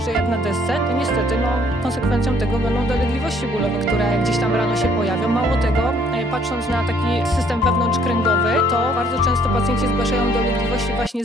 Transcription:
Already playing: upright bass E2, string section D3 A3 E4, grand piano F3 A3 D4 E4 A4
0.15 upright bass F2, string section C3 A3 F4, grand piano A3 C4 F4 F5
0.78 grand piano D4 D5
1.08 upright bass C2, grand piano C4 C5
1.71 upright bass F1
2.02 upright bass G1, string section D3 A#3 G4, grand piano G3 A#3 D4 A#4
2.96 upright bass D2
3.58 upright bass A1, grand piano G3 A#3 D4
3.87 upright bass A#1, grand piano F3 A#3 D4 F4 F5, string section F4
4.50 grand piano D4 D5
4.81 upright bass F2, grand piano F3 A#3 D4 D5
5.44 upright bass C2, grand piano E4 E5
5.68 grand piano E5
5.75 upright bass D2, grand piano D3 D4 F4 E5 F5, string section D4 F4
6.70 upright bass F2
7.31 upright bass E2
7.62 upright bass F2, string section C3 A3 F4, grand piano F3, celesta C6
7.94 grand piano C4
8.25 grand piano F4, celesta F6
8.56 grand piano A4, celesta E6
9.18 upright bass F1, celesta D6
9.48 upright bass G1, string section D3 A#3 G4, grand piano G3
9.81 grand piano D4
10.12 grand piano A#4
10.44 grand piano D5

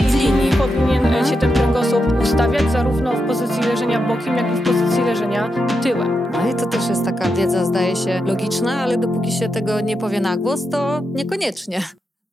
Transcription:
Already playing: analog synth pad F3 G3 C4 G4, downlifter
0.00 fm bass G1, kick
0.13 analog polysynth F3 G3 C4 G4
0.26 fm bass F1
0.52 fm bass F2, analog polysynth F3 G3 C4 G4, kick, snare, clap
0.78 fm bass D2
0.91 fm bass D2
1.03 fm bass D#2, analog polysynth D#3 G3 A#3 G4, analog synth pad D#3 G3 A#3
1.42 fm bass D2, analog polysynth D#3 G3 A#3 G4
1.55 fm bass C2, snare, clap
1.81 analog polysynth D#3 G3 A#3 A#4
2.07 fm bass A#1
2.20 analog polysynth D#3 G3 A#3 G4
2.33 fm bass D2
2.59 fm bass D#2, analog polysynth D#3 G3 A#3 G4, snare, clap
2.85 fm bass C2
3.10 analog polysynth D3 F3 A3 F4, analog synth pad D3 F3 A3 F4
3.49 analog polysynth D3 F3 A3 F4
3.62 snare, clap
3.88 analog polysynth D3 F3 A3 F4
4.27 analog polysynth D3 F3 A3 F4
4.65 analog polysynth D3 F3 A3 F4, snare, clap
4.91 analog polysynth C3 F3 A#3 F4, analog synth pad C3 A#3
5.56 analog polysynth C3 F3 A#3 F4
5.69 snare, clap
5.95 analog polysynth C3 F3 A#3 F4
6.34 analog polysynth C3 F3 A#3 F4, clap
6.72 analog polysynth C3 F3 A#3 F4, snare, clap
7.24 analog synth pad C3 F3 A3 F4, analog polysynth C3 F3 A3 F4, snare, clap, floor tom

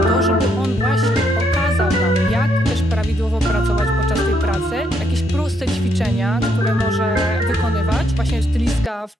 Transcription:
0.02 tonewheel organ F2 A3 E4 F4 A4, kick, ride
0.40 tonewheel organ G2, kick, snare, hi-hat pedal, ride
0.64 ride
0.77 tonewheel organ A2 A4, kick
1.03 tonewheel organ A#4, snare
1.15 tonewheel organ F2 C5, kick, snare, hi-hat pedal, ride
1.40 tonewheel organ C#5, ride
1.53 tonewheel organ E2 D5, kick, ride
1.79 tonewheel organ F#4
1.90 tonewheel organ F#2 B4, kick, snare, hi-hat pedal, ride
2.15 tonewheel organ C#5, ride
2.28 tonewheel organ A2, kick
2.66 tonewheel organ E2, kick, snare, hi-hat pedal, ride
2.91 ride
3.03 tonewheel organ D2, kick, ride
3.40 tonewheel organ A#1, kick, snare, hi-hat pedal, ride
3.45 tonewheel organ F4
3.66 ride
3.78 tonewheel organ C2 A4, kick, ride
4.03 ride
4.15 tonewheel organ D2 G4, kick, snare, hi-hat pedal, ride
4.33 tonewheel organ E4
4.41 tonewheel organ F4, ride
4.53 tonewheel organ D#2, kick, ride
4.91 tonewheel organ E2, kick, snare, hi-hat pedal, ride
5.16 ride
5.29 tonewheel organ F2, kick, ride
5.53 tonewheel organ F2
5.66 tonewheel organ F#2, kick, snare, hi-hat pedal, ride
5.91 ride
6.04 tonewheel organ A#2, kick, ride
6.41 tonewheel organ A2 F4, kick, snare, hi-hat pedal, ride
6.61 tonewheel organ G4 G#4
6.67 ride
6.79 tonewheel organ G2 A4, kick, ride
7.15 tonewheel organ F2 C5, kick, snare, hi-hat pedal, ride
7.40 tonewheel organ A#4, ride
7.49 tonewheel organ G#4 A4
7.54 tonewheel organ E2, kick, ride
7.91 tonewheel organ C2, kick, snare, hi-hat pedal, ride
8.16 ride
8.29 tonewheel organ D2, kick, ride
8.66 tonewheel organ A1, kick, snare, hi-hat pedal, ride

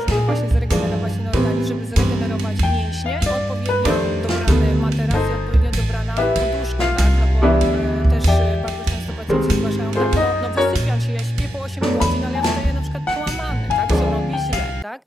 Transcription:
0.08 upright bass A#2, grand piano G#4, kick, snare, ride
0.29 grand piano D4
0.51 kick
0.70 upright bass G2, grand piano E3 F3 G#3 D4, kick, hi-hat pedal, ride
1.33 upright bass A2, grand piano E3 G3 B3 C4, kick, ride
1.96 upright bass G2, grand piano E3 G3 B3 C4, kick, hi-hat pedal, ride
2.39 ride
2.59 upright bass E2, kick, ride
2.63 grand piano G5
3.06 grand piano F5
3.22 upright bass G2, kick, hi-hat pedal, ride
3.26 grand piano D5
3.65 grand piano B4, ride
3.84 upright bass F2, grand piano D#3 G3 A3 D4 C5, kick, ride
4.29 grand piano F4, snare, ride
4.47 upright bass D2, grand piano D#3 G3 A3 B3, kick, hi-hat pedal, ride
4.92 ride
5.10 upright bass G1, grand piano A4 C5 D#5, kick, ride
5.14 grand piano D#4
5.54 kick
5.73 upright bass A1, kick, hi-hat pedal, ride
6.16 grand piano E4 G4 B4 E5, ride
6.36 upright bass B1, kick, ride
6.79 grand piano F4 F5, snare
6.98 upright bass C2, kick, hi-hat pedal, ride
7.42 grand piano E3 G3 B3 D4 E4 G4 B4 E5
7.61 upright bass D2, kick, ride
8.05 kick
8.24 upright bass E2, grand piano G4 G5, kick, hi-hat pedal, ride
8.28 grand piano D5 E5
8.67 muted upright bass stroke, ride
8.86 upright bass F2, kick, ride
9.08 upright bass D#2
9.28 upright bass C2, grand piano D#3 G3 G#3 C4
9.50 upright bass G#2, kick, hi-hat pedal, ride
9.93 grand piano F4 G#4 C5, ride
9.97 grand piano C4
10.12 upright bass F#2, kick, ride
10.17 grand piano D#4 D#5
10.57 grand piano C#4 F#4 A#4 C#5
10.75 upright bass A#2, kick, hi-hat pedal, ride
11.19 ride
11.38 upright bass F#2, kick, ride
11.81 grand piano F#3 A3 B3 D4, snare
12.00 upright bass E2, grand piano B5, kick, hi-hat pedal, ride
12.35 grand piano G#5
12.43 grand piano A5, snare, ride
12.64 upright bass D2
13.07 grand piano F#5, muted upright bass stroke, snare
13.27 upright bass B1, kick, hi-hat pedal, ride
13.48 upright bass A1
13.69 upright bass F#1, grand piano F5 G#5, ride
13.89 upright bass D2, grand piano F3 G#3 C4 D4, kick, ride
14.33 grand piano G5
14.52 upright bass C2, grand piano F5, kick, hi-hat pedal, ride

